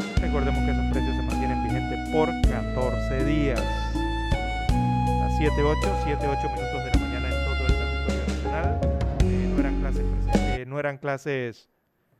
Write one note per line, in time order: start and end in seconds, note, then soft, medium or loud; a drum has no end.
0.00 0.13 C#3 medium
0.00 0.19 G#3 soft
0.00 0.15 F4 soft
0.00 0.13 G#4 soft
0.00 0.15 C#5 soft
0.00 0.19 F5 medium
0.17 2.40 B1 medium
0.17 2.41 B2 medium
0.17 0.92 F#5 medium
0.17 kick loud
0.17 crash medium
0.55 1.29 B3 medium
0.55 closed hi-hat soft
0.93 1.68 D#4 soft
0.93 1.28 A5 medium
0.93 closed hi-hat soft
1.30 2.05 B3 soft
1.30 1.71 G#5 medium
1.30 cross-stick medium
1.30 closed hi-hat medium
1.69 2.42 D#4 soft
1.69 2.07 F#5 medium
1.69 closed hi-hat soft
2.06 2.43 B3 soft
2.06 2.42 F#5 medium
2.06 closed hi-hat soft
2.44 4.65 A1 medium
2.44 4.65 A3 medium
2.44 3.54 E5 medium
2.44 kick loud
2.44 closed hi-hat medium
2.81 3.55 C#5 soft
2.81 closed hi-hat soft
3.20 3.93 E4 medium
3.20 closed hi-hat soft
3.56 4.31 C#5 soft
3.56 3.92 A5 medium
3.56 cross-stick loud
3.56 closed hi-hat medium
3.95 4.67 E4 medium
3.95 4.35 A5 medium
3.95 closed hi-hat soft
4.31 4.68 C#5 soft
4.31 4.70 F#5 medium
4.31 kick medium
4.31 closed hi-hat soft
4.69 6.90 B1 medium
4.69 6.90 B3 medium
4.69 5.47 G#5 medium
4.69 kick loud
4.69 closed hi-hat medium
5.07 5.80 B4 medium
5.07 closed hi-hat medium
5.45 6.18 D5 medium
5.45 5.85 B5 loud
5.45 closed hi-hat soft
5.81 6.55 B4 medium
5.81 6.19 G#5 medium
5.81 cross-stick loud
5.81 closed hi-hat medium
6.19 6.92 D5 medium
6.19 6.54 G#5 medium
6.19 closed hi-hat soft
6.56 6.93 B4 soft
6.56 6.98 F#5 medium
6.56 closed hi-hat soft
6.94 9.16 C#2 medium
6.94 9.16 C#4 medium
6.94 8.46 F5 medium
6.94 kick loud
6.94 closed hi-hat medium
7.31 8.07 C#5 medium
7.31 closed hi-hat soft
7.69 8.43 G#4 medium
7.69 kick medium
7.69 closed hi-hat soft
8.08 8.80 C#5 medium
8.08 snare soft
8.27 snare medium
8.45 9.18 G#4 medium
8.45 8.63 G#5 medium
8.64 8.81 F5 medium
8.64 mid tom medium
8.82 9.17 C#5 medium
8.82 mid tom medium
9.01 floor tom medium
9.20 10.58 F#1 loud
9.20 10.58 F#3 medium
9.20 kick loud
9.20 crash loud
9.58 10.58 C#4 medium
9.58 ride soft
9.95 10.58 A4 medium
9.95 ride soft
10.27 10.36 G#5 medium
10.33 10.58 C#5 medium
10.33 10.58 F#5 loud
10.33 snare loud
10.33 ride medium